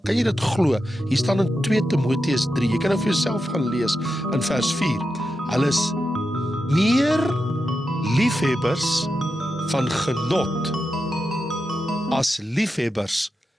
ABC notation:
X:1
M:4/4
L:1/8
Q:1/4=157
K:G#m
V:1 name="Synth bell"
d' e' d' e' d' c' d'2 | c' b a b d' c' b2 | d' e' d' e' d' c' d'2 | c' b a b d' c' b2 |
d' e' d' e' d' c' d'2 | c' b a b d' c' b2 | d' e' d' e' d' c' d'2 | c' b a b d' c' b2 |]
V:2 name="Ambient pad"
B,8- | B,8 | z8 | z8 |
z8 | z8 | z8 | z8 |]
V:3 name="Synth keys" clef=bass
G,, B,,4 G,, B,, D, | C, E,4 C, E, G, | D, =G,4 D, G, A, | E, G,4 E, G, B, |
G,, B,,4 G,, B,, D, | C, E,4 C, E, G, | D, =G,4 D, G, A, | E, G,4 E, G, B, |]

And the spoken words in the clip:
Kan jy dit glo? Hier staan in 2 Timoteus 3. Jy kan nou vir jouself gaan lees in vers 4. Hulle is meer liefhebbers van genot as liefhebbers